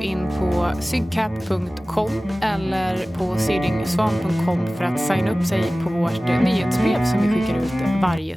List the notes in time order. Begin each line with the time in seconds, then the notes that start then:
0.09 D2
0.89 E2
1.08 F2
1.27 A2
1.47 G2
1.66 D2
1.86 E3
2.05 A2
2.25 G3
2.43 E3
2.65 C3
2.85 A2
3.07 F2
3.26 A2
3.48 D3
3.67 A2
3.85 F3
4.01 A2
4.21 E3
4.40 F3
4.59 A2
4.78 B2
4.95 D3
5.14 A2
5.32 F3
5.51 A2
5.68 E3
5.88 F3
6.06 A2
6.22 B2
6.42 F#3
6.61 B2
6.79 A3
6.96 B2
7.13 G#3
7.31 A3
7.48 B2
7.66 C3
7.85 G3
8.05 E3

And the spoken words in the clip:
in på sygcap.com eller på sydingsvan.com för att signa upp sig på vårt nyhetsbrev som vi skickar ut varje